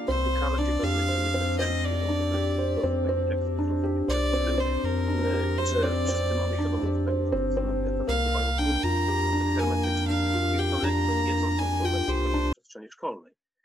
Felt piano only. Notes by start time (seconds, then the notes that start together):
Already playing: A#3 D4 F4 G4
0.08 C4
0.59 D4
0.83 G4
1.08 C5
1.34 C4
1.59 C4
2.08 D4
2.34 G4
2.58 C5
2.83 C4
3.09 C4
3.58 D4
3.84 G4
4.08 C5
4.33 C4
4.58 C4
5.08 D4
5.33 G4
5.58 C5
5.83 C4
6.08 C4
6.58 D4
6.83 G4
7.07 C5
7.32 C4
7.57 C4
8.07 A#3
8.59 D4
8.84 F4
9.08 G4
9.33 D4
9.59 A#3
10.09 D4
10.34 F4
10.59 G4
10.84 D4
11.08 A#3
11.59 D4
11.83 F4
12.08 G4
12.34 D4